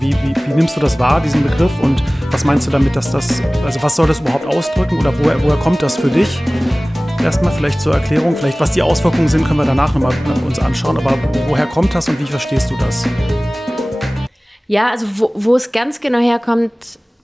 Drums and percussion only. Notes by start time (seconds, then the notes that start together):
0.01 closed hi-hat, shaker
0.12 kick, closed hi-hat, ride, shaker
0.26 shaker
0.36 snare, clap, closed hi-hat, shaker
0.50 shaker
0.61 open hi-hat, ride, shaker
0.74 closed hi-hat, shaker
0.85 kick, closed hi-hat, shaker
0.99 shaker
1.10 kick, closed hi-hat, ride, shaker
1.23 shaker
1.34 snare, clap, closed hi-hat, shaker
1.48 kick, shaker
1.58 kick, closed hi-hat, ride, shaker
1.73 shaker
1.83 snare, closed hi-hat, shaker
1.97 kick, shaker
2.07 kick, closed hi-hat, ride, shaker
2.22 shaker
2.31 clap, closed hi-hat, ride, shaker
2.46 closed hi-hat, shaker
2.56 snare, closed hi-hat, ride, shaker
2.71 shaker
2.81 kick, closed hi-hat, shaker
2.95 shaker
3.05 closed hi-hat, ride, shaker
3.19 shaker
3.29 snare, clap, closed hi-hat, shaker
3.44 kick
3.54 kick, closed hi-hat, ride, shaker
3.68 shaker
3.79 closed hi-hat, shaker
3.92 closed hi-hat, shaker
4.03 kick, closed hi-hat, ride, shaker
4.17 shaker
4.27 snare, clap, closed hi-hat, shaker
4.41 shaker
4.52 open hi-hat, ride, shaker
4.66 closed hi-hat, shaker
4.76 kick, closed hi-hat, shaker
4.90 shaker
5.00 kick, closed hi-hat, ride, shaker
5.14 shaker
5.25 snare, clap, closed hi-hat, shaker
5.38 kick, shaker
5.49 kick, closed hi-hat, ride, shaker
5.63 shaker
5.73 closed hi-hat, shaker
5.87 snare, shaker
5.98 snare, closed hi-hat, ride, shaker
6.05 snare, closed hi-hat
6.12 snare, closed hi-hat, shaker
6.16 snare, closed hi-hat
6.23 clap, closed hi-hat, ride, shaker
6.36 shaker
6.47 snare, closed hi-hat, ride, shaker
6.54 snare, closed hi-hat
6.60 snare, closed hi-hat, shaker
6.66 snare, closed hi-hat
6.71 kick, closed hi-hat, shaker
6.85 shaker
6.95 closed hi-hat, ride, shaker
7.09 shaker
7.19 snare, clap, closed hi-hat, shaker
7.34 kick
7.44 kick, closed hi-hat, ride, shaker
7.58 shaker
7.68 closed hi-hat, shaker
7.82 closed hi-hat, shaker
7.93 kick, closed hi-hat, ride, shaker
8.07 shaker
8.17 snare, clap, closed hi-hat, shaker
8.31 shaker
8.41 open hi-hat, ride, shaker
8.55 closed hi-hat, shaker
8.65 kick, closed hi-hat, shaker
8.79 shaker
8.90 kick, closed hi-hat, ride, shaker
9.03 shaker
9.14 snare, clap, closed hi-hat, shaker
9.28 kick, shaker
9.38 kick, closed hi-hat, ride, shaker
9.52 shaker
9.63 snare, closed hi-hat, shaker
9.77 kick, shaker
9.87 kick, closed hi-hat, ride, shaker
10.01 shaker
10.11 clap, closed hi-hat, ride, shaker
10.25 closed hi-hat, shaker
10.36 snare, closed hi-hat, ride, shaker
10.50 shaker
10.60 kick, closed hi-hat, shaker
10.74 shaker
10.85 closed hi-hat, ride, shaker
10.99 shaker
11.09 snare, clap, closed hi-hat, shaker
11.23 kick
11.33 snare, closed hi-hat, ride, shaker
11.48 shaker
11.57 snare, closed hi-hat, shaker
11.72 closed hi-hat, shaker
11.82 kick, closed hi-hat, ride, shaker
11.97 shaker
12.07 snare, clap, closed hi-hat, shaker
12.21 shaker
12.31 open hi-hat, ride, shaker
12.45 closed hi-hat, shaker
12.56 kick, closed hi-hat, shaker
12.70 shaker
12.80 kick, closed hi-hat, ride, shaker
12.94 shaker
13.05 snare, clap, closed hi-hat, shaker
13.18 kick, shaker
13.29 kick, closed hi-hat, ride, shaker
13.43 shaker
13.53 closed hi-hat, shaker
13.67 snare, shaker
13.78 snare, closed hi-hat, ride, shaker
13.92 shaker
14.02 clap, closed hi-hat, ride, shaker
14.16 shaker